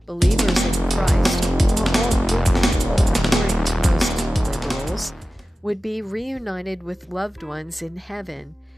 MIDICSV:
0, 0, Header, 1, 3, 480
1, 0, Start_track
1, 0, Tempo, 344828
1, 305, Time_signature, 4, 2, 24, 8
1, 11391, End_track
2, 0, Start_track
2, 0, Title_t, "Detuned saw bass"
2, 0, Program_c, 0, 39
2, 305, Note_on_c, 0, 29, 107
2, 2207, Note_off_c, 0, 29, 0
2, 2224, Note_on_c, 0, 29, 106
2, 3772, Note_off_c, 0, 29, 0
2, 3793, Note_on_c, 0, 27, 91
2, 4127, Note_off_c, 0, 27, 0
2, 4146, Note_on_c, 0, 27, 102
2, 6047, Note_off_c, 0, 27, 0
2, 6065, Note_on_c, 0, 27, 108
2, 7612, Note_off_c, 0, 27, 0
2, 7633, Note_on_c, 0, 39, 83
2, 7742, Note_on_c, 0, 34, 104
2, 7763, Note_off_c, 0, 39, 0
2, 7961, Note_off_c, 0, 34, 0
2, 11391, End_track
3, 0, Start_track
3, 0, Title_t, "Drums"
3, 303, Note_on_c, 9, 36, 121
3, 303, Note_on_c, 9, 42, 101
3, 432, Note_off_c, 9, 42, 0
3, 432, Note_on_c, 9, 42, 39
3, 432, Note_on_c, 9, 82, 27
3, 443, Note_off_c, 9, 36, 0
3, 544, Note_off_c, 9, 42, 0
3, 544, Note_off_c, 9, 82, 0
3, 544, Note_on_c, 9, 40, 58
3, 544, Note_on_c, 9, 42, 72
3, 544, Note_on_c, 9, 82, 61
3, 673, Note_off_c, 9, 40, 0
3, 673, Note_on_c, 9, 40, 49
3, 683, Note_off_c, 9, 42, 0
3, 683, Note_off_c, 9, 82, 0
3, 784, Note_on_c, 9, 38, 122
3, 784, Note_on_c, 9, 42, 93
3, 812, Note_off_c, 9, 40, 0
3, 924, Note_off_c, 9, 38, 0
3, 924, Note_off_c, 9, 42, 0
3, 1023, Note_on_c, 9, 42, 70
3, 1023, Note_on_c, 9, 82, 59
3, 1162, Note_off_c, 9, 42, 0
3, 1162, Note_off_c, 9, 82, 0
3, 1262, Note_on_c, 9, 42, 105
3, 1401, Note_off_c, 9, 42, 0
3, 1503, Note_on_c, 9, 36, 105
3, 1505, Note_on_c, 9, 42, 69
3, 1505, Note_on_c, 9, 82, 62
3, 1643, Note_off_c, 9, 36, 0
3, 1644, Note_off_c, 9, 42, 0
3, 1644, Note_off_c, 9, 82, 0
3, 1745, Note_on_c, 9, 38, 124
3, 1745, Note_on_c, 9, 42, 91
3, 1873, Note_on_c, 9, 82, 28
3, 1884, Note_off_c, 9, 38, 0
3, 1884, Note_off_c, 9, 42, 0
3, 1985, Note_off_c, 9, 82, 0
3, 1985, Note_on_c, 9, 40, 38
3, 1985, Note_on_c, 9, 42, 72
3, 1985, Note_on_c, 9, 82, 60
3, 2124, Note_off_c, 9, 40, 0
3, 2124, Note_off_c, 9, 42, 0
3, 2124, Note_off_c, 9, 82, 0
3, 2223, Note_on_c, 9, 42, 102
3, 2224, Note_on_c, 9, 36, 124
3, 2353, Note_off_c, 9, 42, 0
3, 2353, Note_on_c, 9, 42, 36
3, 2353, Note_on_c, 9, 82, 28
3, 2363, Note_off_c, 9, 36, 0
3, 2465, Note_off_c, 9, 42, 0
3, 2465, Note_off_c, 9, 82, 0
3, 2465, Note_on_c, 9, 42, 69
3, 2465, Note_on_c, 9, 82, 60
3, 2591, Note_on_c, 9, 40, 48
3, 2604, Note_off_c, 9, 42, 0
3, 2604, Note_off_c, 9, 82, 0
3, 2705, Note_on_c, 9, 38, 125
3, 2705, Note_on_c, 9, 42, 96
3, 2731, Note_off_c, 9, 40, 0
3, 2835, Note_on_c, 9, 82, 28
3, 2845, Note_off_c, 9, 38, 0
3, 2845, Note_off_c, 9, 42, 0
3, 2944, Note_off_c, 9, 82, 0
3, 2944, Note_on_c, 9, 36, 67
3, 2944, Note_on_c, 9, 42, 67
3, 2944, Note_on_c, 9, 82, 58
3, 3083, Note_off_c, 9, 42, 0
3, 3083, Note_off_c, 9, 82, 0
3, 3084, Note_off_c, 9, 36, 0
3, 3185, Note_on_c, 9, 42, 93
3, 3324, Note_off_c, 9, 42, 0
3, 3425, Note_on_c, 9, 36, 109
3, 3427, Note_on_c, 9, 42, 64
3, 3427, Note_on_c, 9, 82, 59
3, 3556, Note_on_c, 9, 38, 37
3, 3564, Note_off_c, 9, 36, 0
3, 3566, Note_off_c, 9, 42, 0
3, 3566, Note_off_c, 9, 82, 0
3, 3666, Note_off_c, 9, 38, 0
3, 3666, Note_on_c, 9, 38, 121
3, 3666, Note_on_c, 9, 42, 92
3, 3793, Note_on_c, 9, 36, 60
3, 3796, Note_on_c, 9, 82, 27
3, 3805, Note_off_c, 9, 38, 0
3, 3805, Note_off_c, 9, 42, 0
3, 3906, Note_off_c, 9, 82, 0
3, 3906, Note_on_c, 9, 42, 64
3, 3906, Note_on_c, 9, 82, 56
3, 3933, Note_off_c, 9, 36, 0
3, 4045, Note_off_c, 9, 42, 0
3, 4045, Note_off_c, 9, 82, 0
3, 4145, Note_on_c, 9, 36, 119
3, 4146, Note_on_c, 9, 42, 96
3, 4273, Note_off_c, 9, 42, 0
3, 4273, Note_on_c, 9, 42, 35
3, 4273, Note_on_c, 9, 82, 27
3, 4285, Note_off_c, 9, 36, 0
3, 4387, Note_off_c, 9, 42, 0
3, 4387, Note_off_c, 9, 82, 0
3, 4387, Note_on_c, 9, 40, 58
3, 4387, Note_on_c, 9, 42, 65
3, 4387, Note_on_c, 9, 82, 59
3, 4515, Note_off_c, 9, 40, 0
3, 4515, Note_on_c, 9, 40, 49
3, 4526, Note_off_c, 9, 42, 0
3, 4526, Note_off_c, 9, 82, 0
3, 4625, Note_on_c, 9, 38, 123
3, 4625, Note_on_c, 9, 42, 93
3, 4654, Note_off_c, 9, 40, 0
3, 4764, Note_off_c, 9, 38, 0
3, 4764, Note_off_c, 9, 42, 0
3, 4865, Note_on_c, 9, 42, 65
3, 4865, Note_on_c, 9, 82, 58
3, 5004, Note_off_c, 9, 42, 0
3, 5004, Note_off_c, 9, 82, 0
3, 5104, Note_on_c, 9, 42, 94
3, 5244, Note_off_c, 9, 42, 0
3, 5345, Note_on_c, 9, 36, 113
3, 5346, Note_on_c, 9, 42, 64
3, 5346, Note_on_c, 9, 82, 59
3, 5484, Note_off_c, 9, 36, 0
3, 5485, Note_off_c, 9, 42, 0
3, 5485, Note_off_c, 9, 82, 0
3, 5586, Note_on_c, 9, 38, 125
3, 5586, Note_on_c, 9, 42, 89
3, 5714, Note_on_c, 9, 82, 26
3, 5725, Note_off_c, 9, 38, 0
3, 5725, Note_off_c, 9, 42, 0
3, 5826, Note_off_c, 9, 82, 0
3, 5826, Note_on_c, 9, 40, 36
3, 5826, Note_on_c, 9, 42, 64
3, 5826, Note_on_c, 9, 82, 55
3, 5966, Note_off_c, 9, 40, 0
3, 5966, Note_off_c, 9, 42, 0
3, 5966, Note_off_c, 9, 82, 0
3, 6065, Note_on_c, 9, 36, 125
3, 6065, Note_on_c, 9, 42, 95
3, 6196, Note_off_c, 9, 42, 0
3, 6196, Note_on_c, 9, 42, 34
3, 6196, Note_on_c, 9, 82, 27
3, 6204, Note_off_c, 9, 36, 0
3, 6309, Note_off_c, 9, 42, 0
3, 6309, Note_off_c, 9, 82, 0
3, 6309, Note_on_c, 9, 42, 65
3, 6309, Note_on_c, 9, 82, 61
3, 6435, Note_on_c, 9, 40, 46
3, 6448, Note_off_c, 9, 42, 0
3, 6448, Note_off_c, 9, 82, 0
3, 6548, Note_on_c, 9, 38, 125
3, 6548, Note_on_c, 9, 42, 90
3, 6574, Note_off_c, 9, 40, 0
3, 6676, Note_on_c, 9, 82, 28
3, 6687, Note_off_c, 9, 38, 0
3, 6687, Note_off_c, 9, 42, 0
3, 6784, Note_on_c, 9, 36, 69
3, 6788, Note_off_c, 9, 82, 0
3, 6788, Note_on_c, 9, 42, 64
3, 6788, Note_on_c, 9, 82, 61
3, 6924, Note_off_c, 9, 36, 0
3, 6927, Note_off_c, 9, 42, 0
3, 6927, Note_off_c, 9, 82, 0
3, 7025, Note_on_c, 9, 42, 92
3, 7165, Note_off_c, 9, 42, 0
3, 7264, Note_on_c, 9, 36, 112
3, 7265, Note_on_c, 9, 42, 64
3, 7265, Note_on_c, 9, 82, 61
3, 7394, Note_on_c, 9, 38, 36
3, 7403, Note_off_c, 9, 36, 0
3, 7404, Note_off_c, 9, 42, 0
3, 7404, Note_off_c, 9, 82, 0
3, 7505, Note_off_c, 9, 38, 0
3, 7505, Note_on_c, 9, 38, 122
3, 7505, Note_on_c, 9, 42, 92
3, 7631, Note_on_c, 9, 82, 27
3, 7632, Note_on_c, 9, 36, 62
3, 7644, Note_off_c, 9, 38, 0
3, 7644, Note_off_c, 9, 42, 0
3, 7741, Note_off_c, 9, 82, 0
3, 7741, Note_on_c, 9, 42, 67
3, 7741, Note_on_c, 9, 82, 58
3, 7771, Note_off_c, 9, 36, 0
3, 7880, Note_off_c, 9, 42, 0
3, 7880, Note_off_c, 9, 82, 0
3, 11391, End_track
0, 0, End_of_file